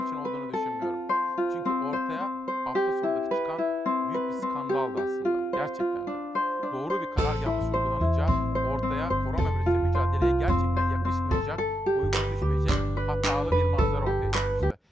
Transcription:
Already playing: C4 E4 G4 B4
0.25 B4
0.54 A4
0.82 F4
1.09 C5
1.38 F4
1.66 C4
1.93 C5
2.20 C4
2.48 C5
2.75 G4
3.03 E4
3.31 B4
3.58 E4
3.86 C4
4.14 B4
4.42 C4
4.69 G4
4.97 G4
5.25 F4
5.53 C5
5.80 F4
6.07 D4
6.35 C5
6.63 D4
6.90 C5
7.18 A1 A4, kick, crash
7.46 E4
7.61 A1
7.74 C5
8.00 E2 E4
8.27 A1 C4, kick
8.55 C5
8.83 C4
9.10 G1 C5
9.37 F1 A4, kick
9.66 F4
9.83 F1
9.95 C5
10.20 C2 F4
10.48 F1 C4, kick
10.77 C5
11.05 C4
11.31 G1 A4, kick
11.58 A4
11.86 G4
12.03 G1
12.13 B4, clap
12.41 D2 G4
12.69 G1 D4, kick, clap
12.97 B4
13.24 D4, clap
13.51 F1 B4
13.78 G1 A4, kick
14.06 G4
14.23 G1
14.34 B4, clap
14.60 D2 G4

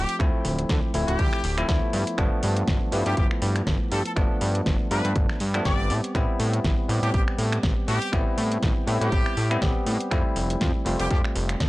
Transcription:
Already playing: F3 A3 C4 F4 G4
0.09 closed hi-hat
0.19 D2 F3 A3 C4 E4, finger snap, kick, closed hi-hat
0.45 D1, open hi-hat
0.59 closed hi-hat
0.69 D2, kick, snare, closed hi-hat
0.94 D1 F3 A3 C4 E4, open hi-hat
1.08 D1 G4, closed hi-hat
1.19 D2, kick, closed hi-hat
1.33 finger snap
1.44 D1, open hi-hat
1.57 F3 A3 C4 E4, finger snap, closed hi-hat
1.68 D2 F3 A3 B3 E4, kick, snare, closed hi-hat
1.93 G2, open hi-hat
2.07 closed hi-hat
2.17 G1 F3 A3 B3 D4, finger snap, kick, closed hi-hat
2.43 G2, open hi-hat
2.56 closed hi-hat
2.67 G1, kick, snare, closed hi-hat
2.91 G2 F3 A3 B3 E4, open hi-hat
3.06 G2 G4, closed hi-hat
3.17 G1 G4, kick, closed hi-hat
3.31 finger snap
3.42 G2, open hi-hat
3.56 finger snap, closed hi-hat
3.67 G1, kick, snare, closed hi-hat
3.92 G2 A4, open hi-hat
4.05 A4, closed hi-hat
4.16 G1 F3 A3 B3 D4, finger snap, kick, closed hi-hat
4.41 G2, open hi-hat
4.55 closed hi-hat
4.66 G1, kick, snare, closed hi-hat
4.91 G2 F3 A3 B3 D4 B4, open hi-hat
5.05 G2, closed hi-hat
5.16 G1, kick, closed hi-hat
5.29 finger snap, snare
5.40 G2, open hi-hat
5.54 F3 A3 B3 D4, finger snap, closed hi-hat
5.65 G1 G3 B3 C4 G4 D5, kick, snare, closed hi-hat
5.90 A2, open hi-hat
6.04 closed hi-hat
6.14 A1 G3 B3 C4 E4, finger snap, kick, closed hi-hat
6.40 A2, open hi-hat
6.53 closed hi-hat
6.64 A1, kick, snare, closed hi-hat
6.88 A2 G3 B3 C4 G4, open hi-hat
7.03 A2 G4, closed hi-hat
7.14 A1 G4, kick, closed hi-hat
7.28 finger snap
7.38 A2, open hi-hat
7.52 finger snap, closed hi-hat
7.63 A1, kick, snare, closed hi-hat
7.88 A2 G4, open hi-hat
8.02 closed hi-hat
8.12 A1 G3 B3 C4 E4, finger snap, kick, closed hi-hat
8.38 A2, open hi-hat
8.52 closed hi-hat
8.63 A1, kick, snare, closed hi-hat
8.87 A2 G3 B3 C4 E4, open hi-hat
9.01 A2 G4, closed hi-hat
9.12 A1, kick, closed hi-hat
9.26 finger snap
9.37 A2, open hi-hat
9.50 G3 B3 C4 E4, finger snap, closed hi-hat
9.61 A1 G3 B3 C4 G4, kick, snare, closed hi-hat
9.86 A2, open hi-hat
10.00 closed hi-hat
10.11 F2 G3 A3 C4 E4, finger snap, kick, closed hi-hat
10.36 F1, open hi-hat
10.50 closed hi-hat
10.61 F2, kick, snare, closed hi-hat
10.85 F1 G3 A3 C4 F4, open hi-hat
10.99 F1 G4, closed hi-hat
11.10 F2 G4, kick, closed hi-hat
11.24 finger snap
11.36 F1, open hi-hat
11.49 finger snap, closed hi-hat
11.60 F2, kick, snare, closed hi-hat

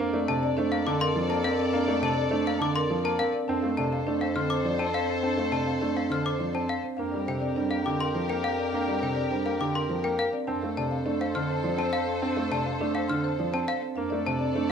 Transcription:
0.00 F2 A#3 D4 A4 D5 F5
0.14 A3 D5
0.28 C3 A4 C5 A5
0.42 C4 D5
0.57 A3 D4 C5
0.72 A#3 A#4 F5
0.86 D3 A4 A5 D6
1.00 A#4 F5 C6
1.15 F3 C5
1.29 A#3 A#4 A5
1.44 C4 A#4 F5
1.59 C4 D5
1.73 A#3 D4 F5
1.88 A3 D5
2.02 C3 A4 C5 A5
2.15 C4 D5
2.30 A3 D4 C5
2.45 A#3 A#4 F5
2.59 D3 A4 A5 D6
2.74 A#4 F5 C6
2.89 F3 C5
3.03 A#3 A#4 A5
3.19 C4 A#4 F5
3.33 C4 D5
3.48 F2 C4 D4 A4 C5 A5
3.62 A3 F5
3.77 C3 A4 D5 A5
3.92 C4 F5
4.07 A3 D4 D5
4.21 C4 C5 F5
4.36 D3 A4 C6 F6
4.50 C5 A5 D6
4.65 F3 D5
4.79 C4 C5 A5
4.94 C5 F5 A5
5.09 C4 F5
5.23 C4 D4 A5
5.37 A3 F5
5.51 C3 A4 D5 A5
5.67 C4 F5
5.81 A3 D4 D5
5.96 C4 C5 F5
6.10 D3 A4 C6 F6
6.24 C5 A5 D6
6.38 F3 D5
6.53 C4 C5 A5
6.68 C5 F5 A5
6.83 C4 F5
6.97 F2 A#3 D4 G4 A#4 F5
7.12 G3 D5
7.26 C3 G4 C5 G5
7.40 C4 D5
7.55 G3 D4 C5
7.70 A#3 A#4 F5
7.84 D3 G4 G5 D6
7.99 A#4 F5 C6
8.14 F3 C5
8.28 A#3 A#4 G5
8.44 A#4 F5
8.58 C4 D5
8.73 A#3 D4 F5
8.87 G3 D5
9.00 C3 G4 C5 G5
9.15 C4 D5
9.31 G3 D4 C5
9.45 A#3 A#4 F5
9.59 D3 G4 G5 D6
9.74 A#4 F5 C6
9.89 F3 C5
10.04 A#3 A#4 G5
10.18 A#4 F5
10.33 C4 D5
10.47 F2 C4 D4 A4 C5 A5
10.62 A3 F5
10.77 C3 D5 A5
10.91 C4 F5
11.06 A3 D4 D5
11.20 C4 C5 F5
11.35 D3 A4 C6 F6
11.49 C5 A5
11.63 F3 D5
11.78 C4 C5 A5
11.92 C5 F5 A5
12.08 C4 F5
12.22 C4 D4 A5
12.36 A3 F5
12.51 C3 D5 A5
12.66 C4 F5
12.81 A3 D4 D5
12.94 C4 C5 F5
13.08 D3 A4 C6 F6
13.24 C5 A5
13.39 F3 D5
13.53 C4 C5 A5
13.67 C5 F5 A5
13.81 C4 F5
13.96 F2 A#3 D4 A4 D5 F5
14.10 A3 D5
14.26 C3 C5 A5
14.39 C4 D5
14.53 A3 D4 C5

